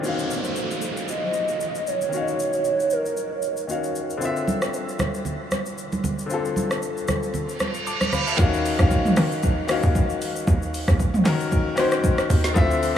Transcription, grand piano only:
0.00 2.07 D#3 medium
0.00 2.08 C#4 medium
0.05 2.09 F#4 medium
0.05 2.10 F5 medium
2.09 3.64 D#3 medium
2.09 3.65 C#4 medium
2.14 3.67 F#4 medium
2.14 3.68 F5 medium
3.67 4.20 D#3 medium
3.67 4.21 C#4 medium
3.67 4.22 F#4 medium
3.67 4.22 F5 medium
4.17 6.24 D3 medium
4.17 6.25 C4 medium
4.22 6.27 F4 medium
4.22 6.28 E5 medium
6.26 8.33 D3 medium
6.26 8.34 C4 medium
6.31 8.35 F4 medium
6.31 8.37 A4 medium
7.87 8.12 A5 medium
7.87 8.11 D6 medium
8.13 8.27 F5 medium
8.13 8.26 B5 medium
8.27 8.52 E5 medium
8.27 8.52 A5 medium
8.37 8.70 D#3 loud
8.37 8.70 C#4 loud
8.37 8.71 F#4 loud
8.37 8.72 F5 loud
8.77 9.51 D#3 medium
8.77 9.51 C#4 medium
8.77 9.52 F#4 medium
8.77 9.53 F5 loud
9.67 10.52 D#3 medium
9.67 10.53 C#4 medium
9.67 10.54 F#4 medium
9.67 10.54 F5 loud
11.24 11.67 D#3 medium
11.24 11.68 C#4 medium
11.24 11.69 F#4 medium
11.24 11.69 A#4 loud
11.76 12.40 D#3 loud
11.76 12.41 C#4 medium
11.76 12.42 F#4 medium
11.76 12.42 C5 loud
12.54 12.87 D3 loud
12.54 12.88 C4 loud
12.54 12.88 F4 loud
12.54 12.89 E5 loud

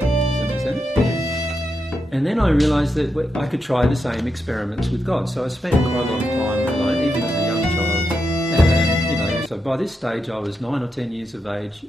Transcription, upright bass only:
0.02 0.74 B1 medium
0.96 2.04 E2 medium
2.39 3.48 B1 medium
3.82 4.54 E2 medium
4.78 5.50 B1 medium
5.73 7.17 E2 medium
7.63 8.35 E2 medium
8.58 9.30 E2 medium

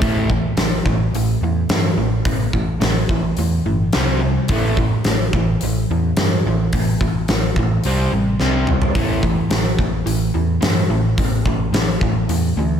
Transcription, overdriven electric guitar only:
0.00 0.28 A2 medium
0.00 0.28 E3 medium
0.00 0.28 A3 medium
0.30 0.55 A2 medium
0.30 0.55 E3 medium
0.57 0.83 A2 medium
0.57 0.83 E3 medium
0.87 1.12 A2 medium
0.87 1.12 E3 medium
1.15 1.40 A2 medium
1.15 1.40 E3 medium
1.43 1.68 A2 medium
1.43 1.68 E3 medium
1.71 1.96 A2 medium
1.71 1.96 E3 medium
1.98 2.23 A2 medium
1.98 2.23 E3 medium
2.25 2.51 A2 medium
2.25 2.51 E3 medium
2.53 2.79 A2 medium
2.53 2.79 E3 medium
2.80 3.06 A2 medium
2.80 3.07 E3 medium
3.10 3.35 A2 medium
3.10 3.36 E3 medium
3.38 3.63 A2 medium
3.38 3.63 E3 medium
3.66 3.91 A2 medium
3.66 3.91 E3 medium
3.93 4.20 C3 medium
3.93 4.20 G3 medium
3.93 4.21 C4 medium
4.22 4.47 C3 medium
4.22 4.47 G3 medium
4.50 4.76 A2 medium
4.50 4.77 E3 medium
4.50 4.77 A3 medium
4.78 5.03 A2 medium
4.78 5.03 E3 medium
5.07 5.32 A2 medium
5.07 5.32 E3 medium
5.35 5.59 A2 medium
5.35 5.60 E3 medium
5.63 5.87 A2 medium
5.63 5.88 E3 medium
5.91 6.15 A2 medium
5.91 6.15 E3 medium
6.20 6.44 A2 medium
6.20 6.44 E3 medium
6.47 6.71 A2 medium
6.47 6.72 E3 medium
6.75 6.99 A2 medium
6.75 6.99 E3 medium
7.01 7.26 A2 medium
7.01 7.26 E3 medium
7.30 7.54 A2 medium
7.30 7.55 E3 medium
7.59 7.83 A2 medium
7.59 7.83 E3 medium
7.86 8.11 C3 medium
7.86 8.12 G3 medium
7.86 8.12 C4 medium
8.13 8.38 C3 medium
8.13 8.38 G3 medium
8.41 8.67 C3 medium
8.41 8.67 G3 medium
8.41 8.67 C4 medium
8.69 8.94 C3 medium
8.69 8.94 G3 medium
8.95 9.22 A2 medium
8.95 9.22 E3 medium
8.95 9.22 A3 medium
9.24 9.49 A2 medium
9.24 9.49 E3 medium
9.50 9.76 A2 medium
9.50 9.76 E3 medium
9.80 10.05 A2 medium
9.80 10.05 E3 medium
10.06 10.32 A2 medium
10.06 10.32 E3 medium
10.34 10.60 A2 soft
10.34 10.60 E3 medium
10.61 10.87 A2 medium
10.61 10.87 E3 medium
10.90 11.15 A2 medium
10.90 11.16 E3 medium
11.18 11.43 A2 medium
11.18 11.43 E3 medium
11.46 11.71 A2 medium
11.46 11.72 E3 medium
11.73 11.99 A2 medium
11.73 11.99 E3 medium
12.03 12.27 A2 medium
12.03 12.28 E3 medium
12.29 12.55 A2 medium
12.29 12.55 E3 medium
12.57 12.79 A2 medium
12.57 12.79 E3 medium

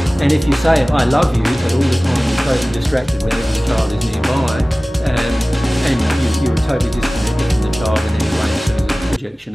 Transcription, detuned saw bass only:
0.00 0.37 F2 loud
0.42 0.84 A#1 medium
0.88 0.97 A#1 medium
0.99 1.08 A#1 loud
1.34 1.52 A#2 loud
1.58 2.15 F2 loud
2.16 2.29 C#2 medium
2.27 2.81 A#1 medium
2.85 2.95 D#2 loud
3.20 3.38 D#1 loud
3.44 4.09 A#1 loud
4.13 4.55 D#2 medium
4.60 4.69 D#2 medium
4.71 4.80 D#2 loud
5.06 5.24 D#1 loud
5.29 5.95 A#1 loud
5.99 6.42 D#2 medium
6.46 6.55 D#2 medium
6.57 6.66 D#2 loud
6.92 7.10 D#1 loud
7.16 7.81 A#1 loud
7.85 8.28 D#2 medium
8.32 8.41 D#2 medium
8.43 8.52 D#2 loud
8.78 8.96 D#1 loud
9.02 9.16 A#1 loud

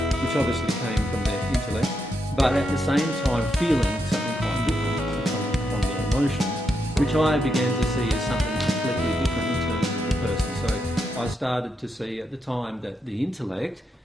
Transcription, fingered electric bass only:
0.00 0.25 E1 medium
0.40 0.61 E1 loud
0.97 1.18 E1 loud
1.41 1.51 F#1 medium
1.70 1.80 E1 medium
2.11 2.33 G1 medium
2.40 2.61 F#1 loud
2.69 2.90 F#1 loud
3.26 3.47 A#1 loud
3.70 3.79 G#1 medium
3.98 4.08 F#1 loud
4.40 4.61 A1 loud
4.69 4.90 G#1 loud
4.97 5.18 G#1 loud
5.54 5.76 A#1 loud
5.99 6.08 G#1 medium
6.27 6.36 F#1 medium
6.69 6.90 A1 loud
6.97 7.18 G#1 loud
7.25 7.47 G#1 loud
7.82 8.04 A#1 loud
8.27 8.36 G#1 medium
8.55 8.65 F#1 loud
8.97 9.40 E1 loud
9.54 9.75 E1 medium
10.11 10.33 E1 loud
10.55 10.65 F#1 medium
10.84 10.94 E1 medium
11.26 11.34 G1 medium

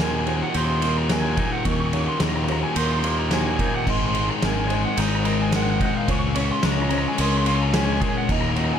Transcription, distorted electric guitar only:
0.00 0.26 D#2 medium
0.00 0.25 A#2 medium
0.00 0.27 D#3 medium
0.26 0.53 D#2 medium
0.26 0.53 A#2 medium
0.26 0.54 D#3 medium
0.54 0.81 D#2 medium
0.54 0.81 A#2 medium
0.54 0.82 D#3 medium
0.82 1.09 D#2 medium
0.82 1.09 A#2 medium
0.82 1.10 D#3 medium
1.10 1.37 D#2 medium
1.10 1.37 A#2 medium
1.10 1.38 D#3 medium
1.38 1.64 D#2 medium
1.38 1.65 A#2 medium
1.38 1.65 D#3 medium
1.66 1.93 D#2 medium
1.66 1.93 A#2 medium
1.66 1.93 D#3 loud
1.94 2.21 D#2 medium
1.94 2.21 A#2 medium
1.94 2.22 D#3 medium
2.22 2.47 D#2 medium
2.22 2.48 A#2 medium
2.22 2.48 D#3 medium
2.48 2.75 D#2 medium
2.48 2.76 A#2 medium
2.48 2.76 D#3 medium
2.76 3.02 D#2 medium
2.76 3.02 A#2 medium
2.76 3.03 D#3 medium
3.03 3.29 D#2 medium
3.03 3.29 A#2 medium
3.03 3.30 D#3 medium
3.31 3.57 D#2 medium
3.31 3.58 A#2 medium
3.31 3.58 D#3 loud
3.58 3.85 D#2 medium
3.58 3.85 A#2 medium
3.58 3.85 D#3 medium
3.86 4.12 G#2 medium
3.86 4.13 D#3 medium
3.86 4.14 G#3 loud
4.13 4.41 G#2 loud
4.13 4.41 D#3 medium
4.13 4.42 G#3 loud
4.42 4.68 G#2 medium
4.42 4.69 D#3 medium
4.42 4.70 G#3 medium
4.70 4.96 G#2 medium
4.70 4.96 D#3 medium
4.70 4.97 G#3 medium
4.97 5.24 G#2 medium
4.97 5.25 D#3 medium
4.97 5.25 G#3 medium
5.25 5.50 G#2 medium
5.25 5.51 D#3 medium
5.25 5.52 G#3 medium
5.52 5.79 G#2 medium
5.52 5.80 D#3 medium
5.52 5.80 G#3 loud
5.80 6.07 G#2 medium
5.80 6.07 D#3 medium
5.80 6.07 G#3 medium
6.08 6.34 C#3 medium
6.08 6.35 G#3 loud
6.08 6.35 C#4 medium
6.35 6.61 C#3 medium
6.35 6.62 G#3 medium
6.35 6.62 C#4 loud
6.63 6.89 C#3 medium
6.63 6.90 G#3 medium
6.63 6.90 C#4 medium
6.90 7.17 C#3 medium
6.90 7.18 G#3 medium
6.90 7.18 C#4 medium
7.18 7.44 C#3 medium
7.18 7.45 G#3 medium
7.18 7.46 C#4 medium
7.46 7.72 C#3 medium
7.46 7.73 G#3 medium
7.46 7.74 C#4 medium
7.73 8.00 C#3 medium
7.73 8.01 G#3 medium
7.73 8.01 C#4 medium
8.01 8.28 C#3 medium
8.01 8.28 G#3 medium
8.01 8.28 C#4 medium
8.29 8.56 D#2 medium
8.29 8.56 A#2 medium
8.29 8.57 D#3 medium
8.56 8.79 D#2 medium
8.56 8.79 A#2 medium
8.56 8.79 D#3 medium

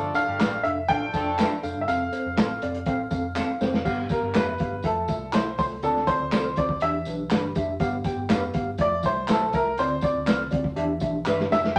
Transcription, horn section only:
0.00 0.25 F3 loud
0.00 0.25 A3 medium
0.00 0.25 D4 loud
0.00 0.25 A4 loud
0.26 0.62 D3 medium
0.26 0.61 G3 medium
0.26 0.62 A3 medium
0.26 0.61 G4 medium
0.89 1.09 F3 medium
0.89 1.09 A3 medium
0.89 1.09 D4 medium
0.89 1.09 A4 medium
1.13 1.60 F3 loud
1.13 1.60 A3 loud
1.13 1.60 D4 loud
1.13 1.60 A4 loud

